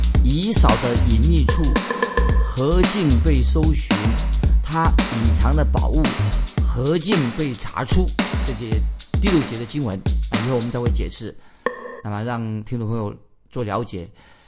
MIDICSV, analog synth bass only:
0, 0, Header, 1, 2, 480
1, 0, Start_track
1, 0, Tempo, 535714
1, 136, Time_signature, 4, 2, 24, 8
1, 12747, End_track
2, 0, Start_track
2, 0, Title_t, "Analog synth bass"
2, 0, Program_c, 0, 38
2, 0, Note_on_c, 0, 34, 80
2, 100, Note_off_c, 0, 34, 0
2, 133, Note_on_c, 0, 34, 103
2, 246, Note_off_c, 0, 34, 0
2, 507, Note_on_c, 0, 34, 99
2, 597, Note_off_c, 0, 34, 0
2, 851, Note_on_c, 0, 41, 102
2, 966, Note_off_c, 0, 41, 0
2, 989, Note_on_c, 0, 37, 108
2, 1308, Note_off_c, 0, 37, 0
2, 1469, Note_on_c, 0, 32, 84
2, 1558, Note_off_c, 0, 32, 0
2, 1949, Note_on_c, 0, 34, 97
2, 2038, Note_off_c, 0, 34, 0
2, 2432, Note_on_c, 0, 32, 90
2, 2520, Note_off_c, 0, 32, 0
2, 2773, Note_on_c, 0, 39, 103
2, 2887, Note_off_c, 0, 39, 0
2, 2909, Note_on_c, 0, 36, 102
2, 3227, Note_off_c, 0, 36, 0
2, 3254, Note_on_c, 0, 36, 80
2, 3367, Note_off_c, 0, 36, 0
2, 3738, Note_on_c, 0, 32, 83
2, 3942, Note_off_c, 0, 32, 0
2, 3976, Note_on_c, 0, 32, 98
2, 4088, Note_off_c, 0, 32, 0
2, 4347, Note_on_c, 0, 32, 91
2, 4437, Note_off_c, 0, 32, 0
2, 4694, Note_on_c, 0, 39, 102
2, 4807, Note_off_c, 0, 39, 0
2, 4826, Note_on_c, 0, 36, 96
2, 5146, Note_off_c, 0, 36, 0
2, 5305, Note_on_c, 0, 29, 83
2, 5396, Note_off_c, 0, 29, 0
2, 5544, Note_on_c, 0, 44, 82
2, 5636, Note_off_c, 0, 44, 0
2, 5652, Note_on_c, 0, 29, 72
2, 5766, Note_off_c, 0, 29, 0
2, 12747, End_track
0, 0, End_of_file